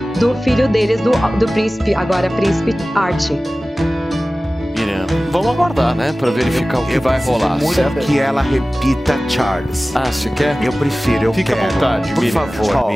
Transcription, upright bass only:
0.16 G#1
0.48 A1
1.14 B1
1.48 A1
1.80 C#2
2.14 B1
2.80 C#2
3.12 D2
3.78 E2
4.12 D2
4.44 E2
4.77 D2
5.43 A1
6.42 A1
6.76 B1
7.08 A1
7.42 C#2
8.08 A1
8.40 B1
9.06 C#2
9.41 B1
9.73 D2
10.06 C#2
10.72 G#1
11.05 A1
11.71 B1
12.04 A1
12.37 C#2
12.70 B1

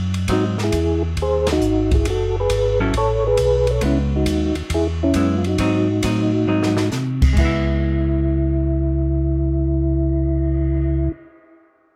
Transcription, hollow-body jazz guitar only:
0.29 F#3 C4 D#4
2.80 F#3 C#4 E4 A4
3.81 G#3 B3
5.15 G#3 B3 E4
5.59 F#3 C4 D#4
6.03 F#3 C4 D#4
6.47 F#3 C4 D#4
7.33 G#3
7.40 B3
7.45 E4

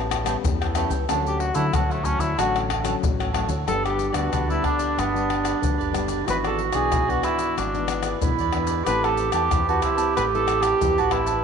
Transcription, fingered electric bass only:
Already playing: A1
0.44 E2
0.90 C#2
1.09 D2
1.55 D3
1.73 D2
2.19 D2
2.38 A1
3.03 A1
3.48 D2
3.67 G1
4.14 D2
4.33 D2
4.98 G1
5.63 D2
5.80 F#1
6.28 G#1
6.74 B1
6.93 B1
7.58 G#1
8.23 B1
8.40 E2
8.88 A1
9.33 E2
9.52 E2
10.17 A1
10.82 E2
11.00 A1

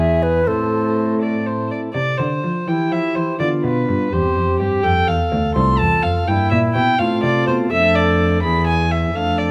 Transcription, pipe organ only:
Already playing: E2 B3 E4 G#4
0.44 C4 E4 A4
0.48 A2
1.95 C3
2.19 D3
2.42 F3
2.67 E3 E4 G4
2.91 F3
3.15 E3
3.39 D3 B3 D4 F4
3.63 B2
3.87 G2
4.12 E2 C4 G4
4.36 F2
4.60 G2
4.83 F2
5.07 E2
5.32 D2
5.55 C2 A3 C4 F4
5.80 E2
6.03 F2
6.27 G2 A#3 E4
6.52 A#2
6.75 B2
6.99 A2 A3 C4 A4
7.23 C3
7.46 B2
7.70 F2 A3 D4 A4
8.43 E2 B3 E4 G#4
9.14 F2 A3 D4 A4

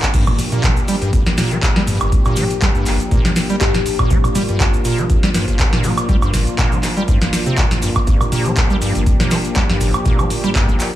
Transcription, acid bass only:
0.14 G2
0.27 G1
0.52 A#2
0.63 G3
0.88 G3
1.02 G2
1.13 G1
1.38 A#2
1.51 G3
1.76 G3
1.87 G2
2.01 G1
2.26 A#2
2.37 G3
2.62 G3
2.75 G2
2.87 G1
3.11 A#2
3.25 G3
3.50 G3
3.61 G2
3.74 G1
3.99 A#2
4.10 G3
4.35 G3
4.49 G2
4.60 G1
4.85 A#2
4.98 G3
5.23 G3
5.35 G2
5.48 G1
5.73 A#2
5.84 G3
6.09 G3
6.22 G2
6.34 G1
6.59 A#2
6.72 G3
6.97 G3
7.08 G2
7.22 G1
7.46 C3
7.58 A#2
7.82 G2
7.96 G2
8.07 G1
8.32 A#2
8.45 G3
8.70 G3
8.82 G2
8.95 G1
9.20 A#2
9.31 G3
9.56 G3
9.70 G2
9.81 G1
10.06 A#2
10.19 G3
10.44 G3
10.55 G2
10.69 G1

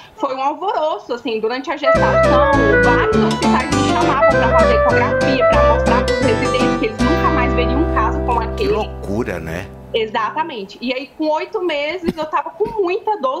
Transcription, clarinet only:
1.85 E5
1.97 C5
2.14 E5
2.26 D5
2.43 C#5
2.72 B4
3.02 A4
4.21 E5
4.33 C5
4.51 E5
4.63 D5
4.92 B4
5.10 C5
5.40 E5
5.54 D5
5.74 C5

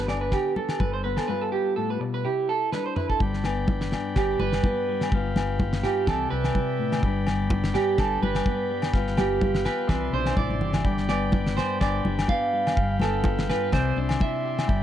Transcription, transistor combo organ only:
3.21 D5 G5 B5
5.13 F5 G5
6.10 D5 E5 G5
7.03 G5 B5
8.93 F5 G5
9.87 D5 E5 C6
10.84 G5 B5
12.76 F5
13.72 D5 E5 C6
14.67 G5 B5

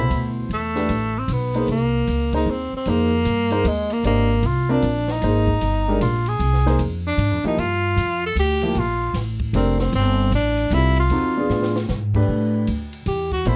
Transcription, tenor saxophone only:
Already playing: E4
0.54 A3
1.19 C4
1.33 B3
1.71 A#3
2.36 D#4
2.51 C4
2.77 C4
2.89 A#3
3.68 G#3
3.93 A#3
4.06 A#3
4.46 F4
4.71 D4
5.11 D#4
6.02 F4
6.28 G#4
7.07 D4
7.47 D#4
7.60 F4
8.26 A4
8.39 G4
8.79 F4
9.55 C4
9.80 C4
9.95 C4
10.35 D4
10.74 E4
11.00 F4
13.08 G4
13.33 F#4
13.48 E4

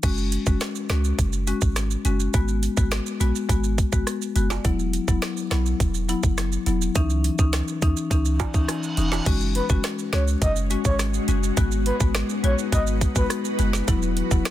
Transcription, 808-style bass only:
0.03 F#1
0.47 F#1
0.90 C#2
1.19 F#1
1.62 G#1
2.05 F#1
2.34 G#1
2.77 G#1
3.20 A#1
3.49 G#1
3.93 G#1
4.36 F#1
4.65 E1
5.08 E1
5.51 B1
5.80 E1
6.23 F#1
6.67 E1
6.96 C#2
7.39 C#2
7.82 D#2
8.11 C#2
8.54 C#2
8.98 E1
9.26 F#1
9.70 F#1
10.13 C#2
10.42 F#1
10.85 G#1
11.28 F#1
11.57 G#1
12.01 G#1
12.44 A#1
12.72 G#1
13.16 G#1
13.59 F#1
13.88 E1
14.31 E1

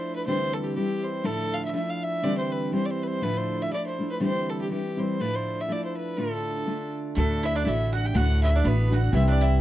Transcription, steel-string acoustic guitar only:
Already playing: F3 A3 D4 E4
0.27 D2 D3 E3 G3 C4 E4
0.75 E3 G3 C4 E4
1.23 D2 A2 F3 A3 D4 E4
1.73 F3 A3 D4 E4
2.22 D2 D3 E3 G3 C4 E4
2.71 E3 G3 C4 E4
3.22 D2 A2 F3 A3 D4 E4
3.71 F3 A3 D4 E4
3.98 F3 A3 D4 E4
4.20 D2 D3 E3 G3 C4 E4
4.70 E3 G3 C4 E4
4.97 E3 G3 C4 E4
5.19 D2 A2 F3 A3 D4 E4
5.68 F3 A3 D4 E4
6.18 D2 A2 D3 A3 D4 F4
6.66 D3 A3 D4 F4
7.16 D2 A2 D3 A3 D4 F#4
7.65 D3 A3 D4 F#4
8.14 D2 A2 D3 A3 D4 F#4
8.63 D3 A3 D4 F#4
8.90 D3 A3 D4 F#4
9.12 C3 E3 G3 C4 G4

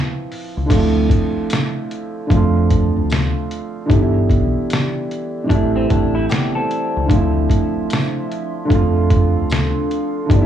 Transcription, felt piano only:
Already playing: F3 C4 E4 B4 G5
0.66 D3 F3
0.71 A3 C4
0.76 E4
2.27 D3 F3
2.32 A3 C4
2.37 F4
3.86 D3 E3
3.90 G3 B3
3.95 D#4
4.02 E4
5.44 C3 E3
5.49 G3 A3
5.54 E4
7.06 D3 F3
7.11 A3 C4
7.15 E4
8.65 D3 F3
8.70 A3 C4
8.75 F4
10.26 D3 E3
10.31 G3 B3
10.35 D4
10.42 E4

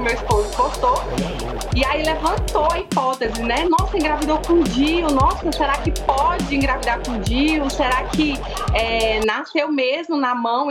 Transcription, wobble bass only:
Already playing: F#1
0.31 F#1
1.18 F#1
1.29 F#1
1.72 C#2
1.94 F#1
2.59 A1
3.24 F#1
3.79 F#1
4.65 F#1
4.76 F#1
5.20 C#2
5.42 F#1
6.07 A1
6.29 G1
6.50 F#1
7.26 F#1
8.13 F#1
8.24 F#1
8.68 C#2
8.90 F#1

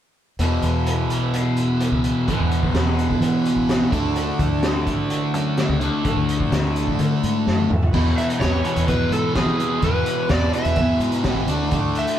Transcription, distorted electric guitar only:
0.39 E2 B2 E3
2.27 E2 B2 E3
3.91 D3 A3 D4
5.80 D3 A3 D4
7.93 E2 B2 E3
8.40 E2 B2 E3
8.63 B2 E3
8.87 E2 B2 E3
9.35 E2 B2 E3
9.58 B2 E3
9.81 E2 B2 E3
10.29 E2 B2 E3
10.53 B2 E3
10.78 E2 B2 E3
11.25 E2 B2 E3
11.48 D3 A3 D4
11.71 D3 A3 D4

